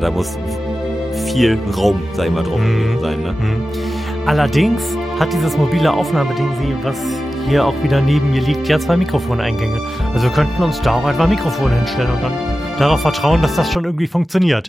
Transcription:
0.00 D2 A3 E4 G4 C5 E5, taiko
0.85 A#3
1.11 A3
1.65 G3 G4 A#4 D5
2.22 F3
3.04 A#3
3.31 D2 A3 F4 A4 D5, taiko
4.97 F4
5.51 D4
6.07 F4
6.61 D2 C4 E4 G4 D5, taiko
7.45 D4, taiko
7.74 C4
8.29 C4 G4, reverse cymbal
8.86 A#3
9.42 D4 D6
9.97 D2 A3 D4 F4 A4 D5 F5, taiko, sub drop
10.02 A5
10.14 D2 F3
10.27 D2 D3
10.40 D2 A3, taiko
10.55 D2 F3
10.68 D2 D3
10.82 D2 A3 A#3 A#5, taiko
10.96 D2 F3
11.10 D2 D3 A3 A5
11.22 D2 A3, taiko
11.64 D2 G3 A3 G5, taiko
11.79 D2 F3
11.93 D2 D3
12.06 D2 A3, taiko
12.19 D2 F3 F5
12.34 D2 D3
12.47 D2 A3, taiko
12.61 D2 F3
12.75 D2 D3 D4 D6
12.89 D2 A3, taiko
13.29 D2 D3 A3 C4 E4 G4 C5 D5 E5 A5, taiko
13.44 D2 G3
13.57 D2 E3
13.70 C4

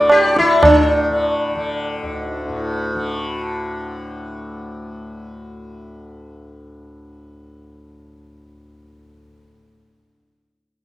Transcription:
Already playing: D2 A2 D3
0.09 G4, tabla na
0.25 D5
0.36 D3 E4, tabla te
0.62 A2 D4, tabla na, tabla ge
1.09 D3
1.55 D3
2.02 D2
2.08 D#4
2.47 A2 D4
2.89 D#4
2.94 D3
3.28 D4

